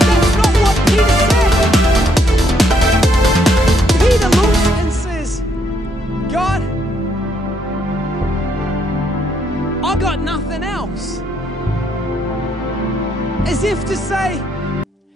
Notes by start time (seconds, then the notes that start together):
Already playing: D3 G3 C4 F4
0.01 F4 D5, kick, snare, closed hi-hat, ride
0.12 G1 E4, closed hi-hat
0.22 G1 A3, kick, open hi-hat
0.33 G1, closed hi-hat
0.44 E4, kick, closed hi-hat, ride
0.55 G1 A4, snare, closed hi-hat
0.65 G1, open hi-hat
0.76 G1 C4, closed hi-hat
0.87 A4, kick, snare, closed hi-hat, ride
0.98 G1 D5 F5, closed hi-hat
1.09 G1 A4, open hi-hat
1.19 G1 A3, closed hi-hat
1.30 A3 B3 E4 G4 E5, kick, closed hi-hat, ride
1.41 E1, closed hi-hat
1.52 E1 A3, cross-stick, open hi-hat
1.63 E2 A3, closed hi-hat
1.74 G4 E5, kick, snare, closed hi-hat, ride
1.84 E1 E4, closed hi-hat
1.95 E1 A3, open hi-hat
2.06 E1, closed hi-hat
2.17 E4, kick, closed hi-hat, ride
2.27 E1 A4, closed hi-hat
2.38 E1, open hi-hat
2.49 E1 B3, closed hi-hat
2.60 A4, kick, snare, closed hi-hat, ride
2.71 E1 E5 G5, cross-stick, closed hi-hat
2.81 E1 A4, open hi-hat
2.92 E1 A3, closed hi-hat
3.03 C3 F3 A3 F4 A4 C5, kick, closed hi-hat, ride
3.14 F1, closed hi-hat
3.25 F1 A3, cross-stick, open hi-hat
3.35 F2 A3, closed hi-hat
3.46 A4 C5, kick, snare, closed hi-hat, ride
3.57 F1 E4, cross-stick, closed hi-hat
3.68 F1 A3, kick, open hi-hat
3.79 F1, closed hi-hat
3.89 B2 E3 G#3 E4, kick, closed hi-hat, ride
4.00 E1 G#4, snare, closed hi-hat
4.11 E1, open hi-hat
4.22 E1 B3, closed hi-hat
4.32 G#4, kick, snare, closed hi-hat, ride
4.43 E1 G#3 E4, closed hi-hat
4.54 E1 G#4, open hi-hat
4.65 E1 G#3, closed hi-hat
4.76 A1 C3 G3 A3 E4, crash, sub drop
6.48 G1 D3 C4 F4
8.21 E1 B3 E4
9.94 F1 C3 F3 A3 F4
11.66 A1 G3 A3 E4
13.39 G1 D3 G3 C4 F4